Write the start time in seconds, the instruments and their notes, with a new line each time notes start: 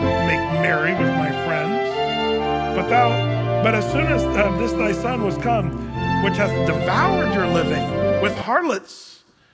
Already playing: violin section E4
0.01 double bass section F1, cello section F2, viola section C4 A4, violin section A5
0.49 violin section F4 D5
0.85 violin section E5
0.97 double bass section E1, cello section E2, viola section C4 C5, violin section G4 G5
1.35 violin section F5
1.45 violin section E5
1.93 double bass section D2, cello section D2, viola section D4 A4, violin section A4 F5
2.41 violin section F4 G5
2.90 double bass section A#1, cello section A#2, viola section D4 G4, violin section D4 F5
3.28 violin section E5
3.39 viola section D4 G4, violin section F4 D5
3.90 double bass section C2, cello section C3, viola section E4 G4, violin section E4 D5
4.42 cello section G3, viola section E4 G4, violin section C5
4.67 cello section F3
4.93 cello section E3
5.20 cello section D3
5.44 cello section C3
5.70 cello section A#2
5.94 double bass section F1, cello section F2, viola section A3 F4, violin section A4 A5
6.07 viola section C4 A4
6.19 viola section A3 F4
6.31 viola section C4 A4
6.43 double bass section F1, cello section F2, viola section A3 F4, violin section C5 E5
6.55 viola section C4 A4
6.68 viola section A3 F4
6.80 viola section C4 A4, violin section F5
6.92 double bass section F1, cello section F2, viola section A3 F4, violin section D5 A5
7.04 viola section C4 A4
7.16 viola section A3 F4
7.29 viola section C4 A4, violin section G5
7.41 double bass section F1, cello section F2, viola section A3 F4, violin section C5 F5
7.52 viola section C4 A4
7.65 viola section A3 F4
7.77 viola section C4 A4
7.89 double bass section G1, cello section G2, viola section G3 E4, violin section D5
8.01 viola section A#3 G4
8.13 viola section G3 E4
8.25 viola section A#3 G4, violin section E5
8.38 double bass section G1, cello section G2, viola section G3 E4, violin section A#4 G5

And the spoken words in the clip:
make merry with my friends. But thou, but as soon as uh, this thy son was come, which hath devoured your living with harlots,